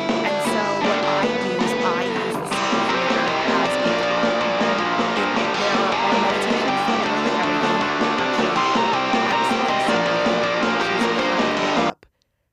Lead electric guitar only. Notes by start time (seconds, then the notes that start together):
Already playing: E4 E5
0.26 D4 D5
0.44 E4 E5
0.81 D4 D5
1.21 B3 B4
1.59 B3 B4
2.12 A4
2.89 G4 C5
3.08 G4 C5
3.27 A#4 D#5
3.47 A#4 D#5
3.66 D5
5.92 F4 A#4
6.11 F4 A#4
6.30 B4 D#5
6.49 B4 D#5
6.68 G5
8.57 C6
8.77 A#5
8.95 G5
9.32 A#5
9.49 G5
9.69 D#5
9.88 D5
10.81 G4
10.99 A#4
11.18 C5
11.38 D#5
11.77 F5